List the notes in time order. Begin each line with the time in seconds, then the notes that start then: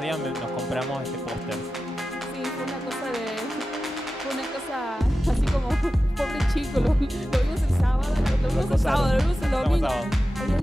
Already playing: F3 C4 F4 G#4 C5 G#5, riser
0.02 closed hi-hat
0.12 open hi-hat, shaker
0.25 closed hi-hat, shaker
0.35 clap, closed hi-hat, shaker
0.48 closed hi-hat
0.59 open hi-hat, shaker
0.72 closed hi-hat, shaker
0.82 clap, closed hi-hat, shaker
0.95 closed hi-hat
1.05 open hi-hat, shaker
1.18 closed hi-hat, shaker
1.29 clap, closed hi-hat, shaker
1.41 closed hi-hat
1.52 clap, open hi-hat, shaker
1.64 shaker
1.75 clap, closed hi-hat, shaker
1.88 closed hi-hat
1.98 G#4, clap, open hi-hat, shaker
2.11 G#4, closed hi-hat, shaker
2.22 clap, closed hi-hat, shaker
2.34 G5, closed hi-hat
2.45 D#4, clap, open hi-hat, shaker
2.58 D#4, closed hi-hat, shaker
2.68 clap, closed hi-hat, shaker
2.81 closed hi-hat
2.91 C4, clap, open hi-hat, shaker
3.04 C4, closed hi-hat, shaker
3.15 clap, closed hi-hat, shaker
3.27 clap, closed hi-hat
3.38 clap, open hi-hat, shaker
3.51 clap, shaker
3.61 clap, closed hi-hat, shaker
3.74 clap, closed hi-hat
3.84 clap, open hi-hat, shaker
3.97 clap, shaker
4.08 clap, closed hi-hat, shaker
4.20 clap, closed hi-hat
4.31 clap, open hi-hat, shaker
4.44 clap, shaker
5.01 F1 C3 G#3 F4, kick, closed hi-hat, crash, sub drop, shaker
5.24 open hi-hat, shaker
5.36 F1, closed hi-hat, shaker
5.47 kick, clap, shaker
5.71 G#4, kick, clap, open hi-hat, shaker
5.83 G#4, closed hi-hat, shaker
5.94 kick, closed hi-hat, shaker
6.17 G#4, open hi-hat, shaker
6.30 closed hi-hat, shaker
6.40 kick, clap, closed hi-hat, shaker
6.64 open hi-hat, shaker
6.73 F1 G#5, closed hi-hat, shaker
6.87 kick, closed hi-hat, shaker
7.10 open hi-hat, shaker
7.23 closed hi-hat, shaker
7.33 kick, clap, shaker
7.57 kick, open hi-hat, shaker
7.69 F2, closed hi-hat, shaker
7.80 kick, closed hi-hat, shaker
7.93 F1
8.03 open hi-hat, shaker
8.16 F1, clap, closed hi-hat, shaker
8.26 kick, clap, shaker
8.50 open hi-hat, shaker
8.62 closed hi-hat, shaker
8.73 F1 G3, kick, closed hi-hat, shaker
8.96 open hi-hat, shaker
9.09 F1, closed hi-hat, shaker
9.19 kick, clap, closed hi-hat, shaker
9.40 G#4 G5, kick, clap, open hi-hat, shaker
9.55 G#4, closed hi-hat, shaker
9.66 kick, closed hi-hat, shaker
9.89 D#4, open hi-hat, shaker
10.02 D#4, closed hi-hat, shaker
10.12 kick, clap, closed hi-hat, shaker
10.36 C4, open hi-hat, shaker
10.48 F1 C4, closed hi-hat, shaker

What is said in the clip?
días me- nos compramos este pósters. Sí, fue una cosa de, fue una cosa así como, pobre chico, lo, lo vimos el sábado, la- Lo- lo lo vimos el sábado, lo vimos Lo el domingo. sábado. Hoy es